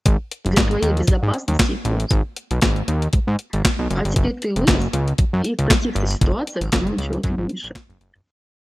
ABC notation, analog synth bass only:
X:1
M:4/4
L:1/16
Q:"Swing 16ths" 1/4=117
K:G#dor
V:1 name="Analog synth bass" clef=bass
G,,, z2 F,,, G,,,2 D,,2 G,, G,, z D,, z2 =A,,,2 | G,,, z2 B,,, G,,,2 D,,2 G,, G,, z G,,, z B,,, F,,, =G,,, | F,,, z2 E,,, F,,,2 C,,2 F,, F,, z C,, z2 =G,,,2 | F,,, z2 G,,, F,,,2 C,,2 F,, G,,, z A,,, z F,,, F,,, =G,,, |]